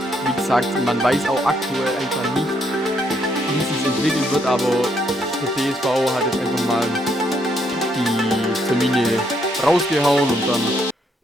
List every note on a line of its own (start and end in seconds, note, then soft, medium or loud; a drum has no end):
0.00 0.35 G3 medium
0.00 4.30 G3 medium
0.00 0.35 C4 medium
0.00 0.36 C4 medium
0.00 0.35 F4 medium
0.00 0.35 A4 medium
0.00 0.36 A4 medium
0.00 2.32 F5 medium
0.00 tambourine soft
0.12 0.19 A4 medium
0.12 closed hi-hat medium
0.12 tambourine medium
0.25 0.32 A4 medium
0.25 snare soft
0.25 tambourine soft
0.37 1.09 G3 medium
0.37 1.09 D4 medium
0.37 2.34 D4 medium
0.37 1.09 F4 medium
0.37 0.47 G4 medium
0.37 1.09 A#4 loud
0.37 2.34 A#4 medium
0.37 closed hi-hat medium
0.37 tambourine soft
0.37 riser medium
0.51 0.56 G4 medium
0.62 closed hi-hat medium
0.62 tambourine medium
0.75 0.84 G4 medium
0.75 tambourine soft
0.86 0.93 A4 medium
0.86 closed hi-hat medium
0.86 tambourine soft
1.00 1.04 G5 medium
1.00 tambourine soft
1.12 1.19 G3 medium
1.12 1.19 D4 medium
1.12 1.19 F4 medium
1.12 1.19 A#4 medium
1.12 1.18 A#4 medium
1.12 snare soft
1.12 open hi-hat medium
1.12 tambourine medium
1.25 1.31 A4 medium
1.25 tambourine soft
1.37 1.40 D4 medium
1.37 closed hi-hat medium
1.37 tambourine soft
1.50 1.55 G4 medium
1.50 tambourine soft
1.61 snare medium
1.61 closed hi-hat medium
1.61 tambourine medium
1.74 snare loud
1.74 closed hi-hat medium
1.74 tambourine soft
1.86 1.90 G4 medium
1.86 snare loud
1.86 closed hi-hat medium
1.86 tambourine soft
1.99 snare medium
1.99 closed hi-hat medium
1.99 tambourine soft
2.11 2.17 A#4 medium
2.11 snare medium
2.11 closed hi-hat medium
2.11 tambourine medium
2.23 2.30 A4 medium
2.23 snare loud
2.23 closed hi-hat medium
2.23 tambourine soft
2.36 3.07 G3 medium
2.36 3.07 C4 medium
2.36 4.32 C4 medium
2.36 3.07 E4 medium
2.36 2.45 G4 medium
2.36 3.07 A4 medium
2.36 4.32 A4 medium
2.36 4.32 E5 medium
2.36 closed hi-hat medium
2.36 tambourine soft
2.49 2.55 G4 medium
2.49 tambourine soft
2.61 closed hi-hat medium
2.61 tambourine medium
2.74 2.82 G4 medium
2.74 tambourine soft
2.85 2.92 A4 medium
2.85 closed hi-hat medium
2.85 tambourine soft
2.98 3.02 G5 loud
2.98 tambourine soft
3.10 3.57 G3 medium
3.10 3.57 C4 medium
3.10 3.57 E4 medium
3.10 3.17 A4 medium
3.10 3.57 A4 medium
3.10 snare medium
3.10 closed hi-hat medium
3.10 tambourine medium
3.23 3.29 A4 medium
3.23 snare medium
3.23 closed hi-hat medium
3.23 tambourine soft
3.35 3.39 D4 medium
3.35 snare medium
3.35 closed hi-hat medium
3.35 tambourine medium
3.48 3.54 G4 medium
3.48 snare medium
3.48 closed hi-hat medium
3.48 tambourine soft
3.60 3.94 G3 medium
3.60 3.94 C4 medium
3.60 3.94 E4 medium
3.60 3.95 C5 loud
3.60 snare loud
3.60 closed hi-hat medium
3.60 tambourine medium
3.73 snare loud
3.73 closed hi-hat medium
3.73 tambourine soft
3.85 3.88 D5 medium
3.85 closed hi-hat medium
3.85 tambourine soft
3.97 4.31 G3 medium
3.97 4.31 C4 medium
3.97 4.31 E4 medium
3.97 4.31 A4 loud
3.97 tambourine soft
4.08 4.13 D5 loud
4.08 snare medium
4.08 closed hi-hat medium
4.08 tambourine medium
4.15 snare medium
4.15 closed hi-hat medium
4.22 4.28 D5 medium
4.22 snare medium
4.22 closed hi-hat medium
4.22 tambourine soft
4.28 snare medium
4.28 closed hi-hat medium
4.34 5.06 G3 medium
4.34 5.06 D4 medium
4.34 5.06 F4 medium
4.34 10.25 G4 medium
4.34 4.44 G4 medium
4.34 5.06 A#4 loud
4.34 6.31 D5 medium
4.34 10.25 F5 medium
4.34 6.31 A#5 medium
4.34 closed hi-hat medium
4.34 tambourine soft
4.34 riser medium
4.47 4.53 G4 medium
4.47 closed hi-hat soft
4.59 4.80 G1 loud
4.59 closed hi-hat medium
4.59 open hi-hat loud
4.59 tambourine medium
4.72 4.81 G4 medium
4.72 closed hi-hat soft
4.72 tambourine soft
4.84 4.90 A4 medium
4.84 snare loud
4.84 closed hi-hat medium
4.84 tambourine medium
4.97 5.00 G5 loud
4.97 closed hi-hat soft
4.97 tambourine soft
5.08 5.29 G1 medium
5.08 5.15 G3 medium
5.08 5.15 D4 medium
5.08 5.15 F4 medium
5.08 5.15 A#4 medium
5.08 snare soft
5.08 open hi-hat medium
5.08 tambourine medium
5.21 5.27 A4 medium
5.21 closed hi-hat soft
5.21 tambourine soft
5.33 5.37 D4 medium
5.33 closed hi-hat medium
5.33 tambourine soft
5.46 5.52 G4 medium
5.46 closed hi-hat soft
5.46 tambourine soft
5.58 5.79 G1 loud
5.58 closed hi-hat medium
5.58 open hi-hat loud
5.58 tambourine medium
5.71 closed hi-hat soft
5.83 5.87 G4 medium
5.83 snare loud
5.83 closed hi-hat medium
5.83 tambourine medium
5.96 closed hi-hat soft
5.96 tambourine soft
6.07 6.29 G1 medium
6.07 6.14 A#4 medium
6.07 closed hi-hat medium
6.07 open hi-hat medium
6.07 tambourine medium
6.20 6.27 A4 loud
6.20 snare soft
6.20 closed hi-hat soft
6.20 tambourine soft
6.32 7.04 G3 medium
6.32 7.04 C4 medium
6.32 7.04 F4 medium
6.32 6.42 G4 medium
6.32 7.04 A4 medium
6.32 8.29 C5 medium
6.32 8.29 A5 medium
6.32 closed hi-hat medium
6.32 tambourine medium
6.46 6.51 G4 medium
6.46 closed hi-hat soft
6.46 tambourine soft
6.57 6.78 F1 medium
6.57 closed hi-hat medium
6.57 open hi-hat loud
6.57 tambourine medium
6.70 6.79 G4 medium
6.70 closed hi-hat soft
6.70 tambourine soft
6.82 6.88 A4 medium
6.82 snare loud
6.82 closed hi-hat medium
6.82 tambourine medium
6.95 6.99 G5 loud
6.95 closed hi-hat soft
6.95 tambourine soft
7.06 7.28 A1 loud
7.06 8.28 G3 medium
7.06 8.28 C4 medium
7.06 8.28 F4 medium
7.06 8.28 A4 medium
7.06 7.13 A4 medium
7.06 closed hi-hat medium
7.06 open hi-hat medium
7.06 tambourine medium
7.20 7.26 A4 loud
7.20 closed hi-hat soft
7.20 tambourine soft
7.31 7.36 D4 medium
7.31 closed hi-hat medium
7.31 tambourine medium
7.44 7.50 G4 medium
7.44 closed hi-hat soft
7.44 tambourine soft
7.56 8.08 A1 medium
7.56 closed hi-hat medium
7.56 open hi-hat loud
7.56 tambourine medium
7.69 snare soft
7.69 closed hi-hat soft
7.69 tambourine soft
7.81 7.85 G4 medium
7.81 snare loud
7.81 closed hi-hat medium
7.81 tambourine medium
7.94 closed hi-hat soft
7.94 tambourine soft
8.06 8.27 F1 loud
8.06 8.12 A4 medium
8.06 closed hi-hat medium
8.06 open hi-hat medium
8.06 tambourine medium
8.18 8.25 A4 loud
8.18 snare soft
8.18 closed hi-hat soft
8.18 tambourine soft
8.31 9.02 G3 medium
8.31 9.02 D4 medium
8.31 9.02 F4 medium
8.31 8.40 G4 medium
8.31 9.02 A#4 loud
8.31 10.27 D5 medium
8.31 10.27 A#5 medium
8.31 closed hi-hat medium
8.31 tambourine medium
8.44 8.50 G4 medium
8.44 closed hi-hat soft
8.55 8.76 G1 loud
8.55 closed hi-hat medium
8.55 open hi-hat loud
8.55 tambourine loud
8.69 8.77 G4 medium
8.69 closed hi-hat soft
8.69 tambourine soft
8.80 8.87 A4 medium
8.80 snare loud
8.80 closed hi-hat medium
8.80 tambourine medium
8.93 8.97 G5 loud
8.93 closed hi-hat soft
8.93 tambourine soft
9.05 9.26 G1 medium
9.05 9.12 G3 medium
9.05 9.12 D4 medium
9.05 9.12 F4 medium
9.05 9.12 A#4 medium
9.05 snare soft
9.05 open hi-hat medium
9.05 tambourine loud
9.18 9.24 A4 medium
9.18 closed hi-hat soft
9.18 tambourine soft
9.30 9.34 D4 medium
9.30 closed hi-hat medium
9.30 tambourine soft
9.43 9.49 G4 medium
9.43 closed hi-hat soft
9.43 tambourine soft
9.54 9.76 G1 loud
9.54 closed hi-hat medium
9.54 open hi-hat loud
9.54 tambourine medium
9.68 closed hi-hat soft
9.68 tambourine soft
9.79 9.84 G4 medium
9.79 snare loud
9.79 closed hi-hat medium
9.79 tambourine medium
9.92 closed hi-hat soft
9.92 tambourine soft
10.04 10.25 G1 medium
10.04 10.11 A#4 medium
10.04 closed hi-hat medium
10.04 open hi-hat medium
10.04 tambourine medium
10.17 10.23 A4 loud
10.17 snare soft
10.17 closed hi-hat soft
10.17 tambourine soft
10.29 10.91 G3 medium
10.29 10.91 C4 medium
10.29 10.91 E4 medium
10.29 10.91 G4 medium
10.29 10.39 G4 medium
10.29 10.91 A4 loud
10.29 10.91 C5 medium
10.29 10.91 E5 medium
10.29 10.91 A5 medium
10.29 closed hi-hat medium
10.29 tambourine medium
10.42 10.48 G4 medium
10.42 closed hi-hat soft
10.42 tambourine soft
10.53 10.75 A1 medium
10.53 closed hi-hat medium
10.53 open hi-hat loud
10.53 tambourine medium
10.67 10.76 G4 medium
10.67 closed hi-hat soft
10.67 tambourine soft
10.79 10.85 A4 medium
10.79 snare loud
10.79 closed hi-hat medium
10.79 tambourine medium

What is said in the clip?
wie gesagt, man weiß auch aktuell einfach nicht, wie sich entwickeln wird, aber der DSV hat jetzt einfach mal die Termine rausgehauen und dann